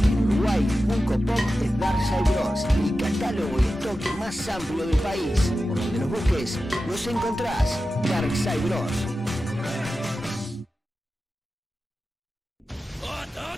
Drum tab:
CC |------|------|------|x-----|
HH |xxxxxx|xxxxxx|xxxxxx|------|
SD |---r--|---r--|---r--|o-----|
BD |o----o|o-o--o|o-o--o|------|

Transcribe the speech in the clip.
En Uruguay, Funko Pop es Darkside Bros. El catálogo y stock más amplio del país. Por donde los busques, los encontrás. Darkside Bros.